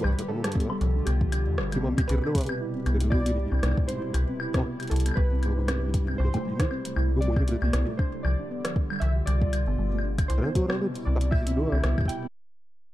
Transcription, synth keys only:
X:1
M:4/4
L:1/8
Q:"Swing 16ths" 1/4=117
K:C
V:1 name="Synth keys"
B A3 G3 z | B3 z d3 c | B2 z A B3 z | c3 z d3 c |
d2 z e d3 z | c2 z d e3 g |]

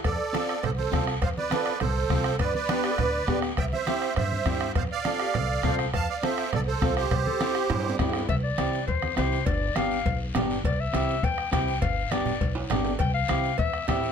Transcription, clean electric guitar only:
X:1
M:4/4
L:1/8
Q:1/4=204
K:C
V:1 name="Clean electric guitar"
z2 [CFA] z3 [CFA] z | z2 [CFA] z3 [CFA] z | z2 [B,DG] z3 [B,DG] z | z2 [CEG] z3 [CEG] z |
z2 [CFA] z3 [CFA] z | z2 [CFA] z3 [CFA] z | z2 [CEG] z3 [CEG] z | z2 [CEG] z3 [CEG] z |
z2 [B,DG] z3 [B,DG] z | z2 [CEG] z3 [CEG] z | z2 [B,DG] z3 [B,DG] z | z2 [CEG] z3 [CEG] z |]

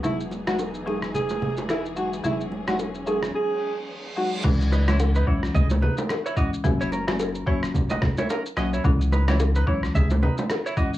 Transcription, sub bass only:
X:1
M:4/4
L:1/16
Q:"Swing 16ths" 1/4=109
K:C#dor
V:1 name="Sub bass" clef=bass
E,,,16 | E,,,8 z8 | C,,6 B,,,2 C,,3 z4 z | F,,,6 F,,,2 F,,,3 z3 B,,,2 |
C,,6 B,,,2 C,,3 z4 z |]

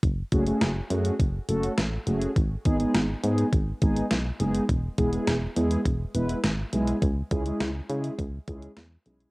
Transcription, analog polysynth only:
X:1
M:4/4
L:1/16
Q:1/4=103
K:F#dor
V:1 name="Analog polysynth"
z2 [A,CFG] [A,CFG]2 z [A,CFG]2 z2 [A,CFA]2 z2 [A,CFG]2 | z2 [G,B,DG] [G,B,DG]2 z [G,B,DG]2 z2 [G,B,DG]2 z2 [G,B,DG]2 | z2 [G,B,EG] [G,B,EG]2 z [G,B,EG]2 z2 [G,B,EB]2 z2 [G,B,EG]2 | z2 [G,CEG] [G,CEG]2 z [G,CEG]2 z2 [G,CEG]2 z2 [G,CEG]2 |]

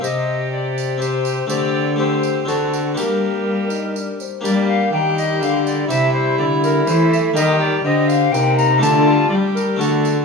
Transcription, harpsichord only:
X:1
M:3/4
L:1/8
Q:1/4=123
K:Gm
V:1 name="Harpsichord"
[CG]4 [CG]2 | [A,CG]2 [A,CG]2 [CD^F]2 | [B,DG]6 | [B,DG]6 |
[CG]6 | [B,G]6 | [A,DG]4 [A,D^F]2 |]
V:2 name="Harpsichord" clef=bass
C,6 | D,4 D,2 | G,4- G, z | G,2 E,2 D,2 |
C,2 D,2 =E,2 | E,2 D,2 C,2 | D,2 G,2 D,2 |]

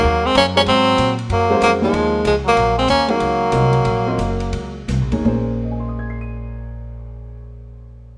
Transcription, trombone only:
X:1
M:4/4
L:1/8
Q:"Swing" 1/4=181
K:Ebdor
V:1 name="Trombone" clef=bass
G, A, B, B, G,3 z | G,2 G, F,3 F, G,- | G, A, B, G,4- G,- | G,6 z2 |
z8 | z8 |]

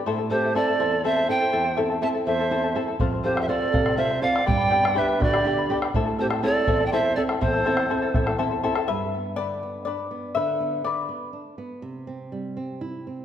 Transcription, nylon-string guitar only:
X:1
M:6/8
L:1/8
Q:3/8=82
K:Gmix
V:1 name="Nylon-string guitar"
A,, [CEA] [CEA] E,, [CEA] [CEA] | E,, [CEA] [CEA] E,, [CEA] [CEA] | F,, [CFA] [CFA] C, [CFA] [CFA] | G,, [B,DG] [B,DG] D, [B,DG] [B,DG] |
A,, [CEA] [CEA] E,, [CEA] [CEA] | E,, [CEA] [CEA] E,, [CEA] [CEA] | G,, B, D, B, D B, | D, B, D, B, D B, |
C, C G, C E C |]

